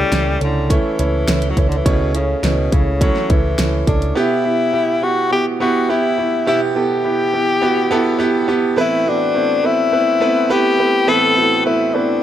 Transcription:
Already playing: C#3 G3 A3 C#4 E4 C#5
0.11 C#2 A3 C#4 E4 C#5, snare, closed hi-hat
0.41 C#2 D3 A3 C#4 E4 C#5, closed hi-hat
0.70 E3 A3 C#4 E4 C#5, kick, closed hi-hat
0.99 C#2 A3 C#4 E4 C#5, closed hi-hat
1.28 C#2 A3 C#4 E4 C#5, snare, closed hi-hat
1.42 closed hi-hat
1.50 F#3
1.57 C#2 E3 A3 C#4 E4 C#5, kick, closed hi-hat
1.68 D3, closed hi-hat
1.77 E3
1.85 C#2 B2 C#3 A3 C#4 E4 C#5, kick, closed hi-hat
2.14 C#3 A3 C#4 E4 C#5, closed hi-hat
2.42 C#2 B2 A3 C#4 E4 C#5, snare, closed hi-hat
2.72 C#2 C#3 A3 C#4 E4 C#5, kick, closed hi-hat
3.01 F#3 A3 C#4 E4 C#5, kick, closed hi-hat
3.16 snare
3.30 C#2 E3 A3 C#4 E4 C#5, kick, closed hi-hat
3.58 C#2 A3 C#4 E4 C#5, snare, closed hi-hat
3.87 C#2 A3 C#4 D4 E4 A4, kick, closed hi-hat
4.02 closed hi-hat
4.15 B2 B3 E4 G4
4.44 B3 E4 G4
4.73 B3 E4 G4
5.02 B3 E4 F#4 G4
5.31 B3 E4 F#4 G4
5.60 B3 E4 F#4 G4
5.89 B3 E4 G4
6.18 B3 E4 G4
6.47 B2 B3 E4 G4
6.75 B3 E4 G4 A4
7.04 B3 E4 G4
7.33 B3 E4 G4
7.62 B3 E4 F#4
7.91 B3 E4 A4
8.19 B3 E4 G4
8.48 B3 E4 G4
8.76 A2 E3 A3 B3 C4 E4 B4
8.81 E4
9.06 A3 B3 C4 D4 E4 F#4
9.34 A3 B3 C4 E4 C5
9.63 A3 B3 C4 E4 B4
9.92 A3 B3 C4 E4 B4
10.20 A3 B3 C4 E4 B4
10.50 A3 B3 C4 E4 G4 B4
10.79 A3 B3 C4 E4 B4
11.07 A2 E3 A3 B3 C4 E4 A4 B4
11.36 A3 B3 C4 E4 F#4
11.65 A3 B3 C4 E4 B4
11.94 A3 B3 C4 D4 E4 B4

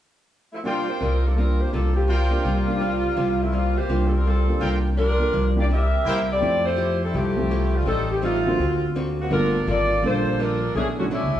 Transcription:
0.53 F3 A3 C4 E4
0.64 C3 G3 A#3 C4 D4 F4 G4 A#4 C5 G5
0.89 A#3 F4 G4 C5
1.01 C2 C3 G3 A#3 C4 F4 A#4
1.25 F3 A#3 D4 A4
1.36 C3 G3 A#3 C4 D4 F4 G4 A#4
1.60 A#3 F4 G4 C5
1.72 C2 C3 F3 G3 A#3 D4 F4 A4
1.95 F3 A#3 C4 G4
2.08 C3 G3 A#3 C4 F4 A#4 C5 G5
2.30 A#3 D4 F4 G4
2.45 C2 C3 G3 A#3 F4
2.67 A#3 D4 F4 G4
2.80 C3 G3 A#3 F4
3.16 C2 C3 G3 A#3 F4
3.41 F3 A3 C4 E4
3.52 C3 G3 A#3 C4 F4
3.78 A#3 F4 G4 C5
3.89 C2 C3 G3 A#3 D4 F4 G4
4.07 A4
4.13 G3 C4 F4 A#4
4.26 C3 G3 A#3 C4 F4 A4
4.47 A#3 D4 F4 G4
4.60 C2 C3 G3 A#3 F4 A#4 C5 G5
4.97 G2 F3 G3 A#3 D4 F4 A#4
5.19 A#3 D4 F4 A4
5.32 C2 G2 F3 A#3 D4
5.56 A#3 D4 E4 G4
5.60 A#3 F4 D5
5.69 C3 G3 A#3 C4 E4 A#4 E5
5.73 G4
6.05 C2 C3 G3 A#3 E4 G4 A#4 C5 G5
6.09 A#3 E4
6.32 C4 G4 A4 D5
6.40 F2 F3 A3 C4 E4 G4
6.66 A3 E4 G4 C5
6.77 F3 A3 E4 G4
7.03 G3 C4 E4 A4
7.13 C2 E3 F3 A3 C4 E4 G4
7.36 F3 A3 C4 E4 A4
7.51 F3 A3 E4 G4
7.75 G3 A3 C4 F4
7.86 A1 A2 G3 C4 D#4 A4
8.11 D#3 A3 C4 G4
8.22 A2 G3 A3 C4 D#4 F4
8.46 D3 F#3 A#3 C4 F4
8.59 D2 D3 A#3 C4 F#4
8.96 D3 A#3 C4 F#4
9.20 C3 F3 A#3 F#4
9.30 G1 D3 F3 G3 A3 A#3 D4 F4 A4 A#4
9.67 G#1 G3 A#3 F4 A4 D5
10.02 A#1 D3 G3 A#3 D4 F4 A4 C5
10.39 F3 G3 A#3 D4 F4 A4 A#4
10.75 B1 B2 E3 A3 C#4 D4 E4 G#4
10.98 D3 F#3 A3 C#4 E4 F#4
11.11 B2 A3 C#4 D4 E4
11.23 C#2
11.35 B1

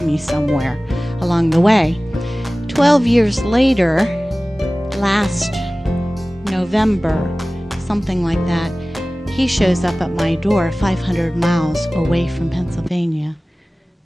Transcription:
Already playing: F1 F3 A3 C4 D#4 F4 C5 D#5
0.27 F1 C4 D5, clap
0.48 C5
0.59 A1 C4 A#4, tambourine
0.89 A#1 A#2 A#3 C#4 F4 A#4 C5, kick
0.96 D4
1.22 D4, tambourine
1.53 F3, clap
1.83 A#1 A#4, tambourine
2.13 A#1 A#2 A#3 D4 F4 C5, kick
2.45 D4, clap, tambourine
2.76 G1 F3 A#4, clap
3.07 A#1 C4, tambourine
3.37 C2 C3 G3 C4 F4 G4 C5, kick
3.69 F4, tambourine
3.98 F3 D5, clap
4.31 C2 G4, tambourine
4.59 C2 G3 C4 F4 C5 D5, kick
4.64 C3
4.93 F4, clap, tambourine
5.22 A1 F3 C5, clap
5.41 E5
5.53 G1 C4 F5, tambourine
5.85 F1 F3 A3 F4 G4 A4 C5, kick
6.17 G4, tambourine
6.47 C4, clap
6.78 F1 A4, tambourine
7.08 F1 F3 A3 F4 G4 A#4, kick
7.17 C5
7.40 G4, clap, tambourine
7.71 E1 C4, clap
8.01 G1 C4, tambourine
8.33 F1 F3 G#3 D#4 F4 A4 C5, kick
8.40 A3
8.64 D#4, tambourine
8.96 C4 C5, clap
9.26 F1 A#4, tambourine
9.56 F1 F3 A3 D#4 F4 G4, kick
9.83 A#4
9.88 D#4 A4, clap, tambourine
10.18 F1 C4 D5, clap
10.50 A1 C4 C5, tambourine
10.80 A#1 A#2 A#3 D4 F4 A#4 C5, kick
11.11 D4 A#4, tambourine
11.43 F3 C5, clap
11.73 A#1 A#4 D5, tambourine
11.92 C5
12.04 C2 C3 G3 C4 E4 C5, kick
12.36 E4
12.66 A1 G3
12.86 snare

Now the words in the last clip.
me somewhere along the way. Twelve years later, last November, something like that, he shows up at my door 500 miles away from Pennsylvania.